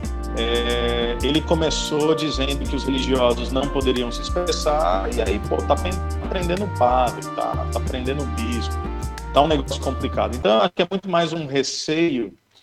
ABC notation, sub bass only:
X:1
M:4/4
L:1/16
Q:"Swing 16ths" 1/4=92
K:Eblyd
V:1 name="Sub bass" clef=bass
B,,,6 F,,, z D,,2 F,,, z3 B,,,2- | B,,,6 F,,, z F,,,2 F,,, B,,, F,,,2 B,,, B,,, | E,,6 B,,, z G,,2 B,,, z3 E,,2- | E,,6 B,,, z B,,,2 B,,, E,,4- E,, |]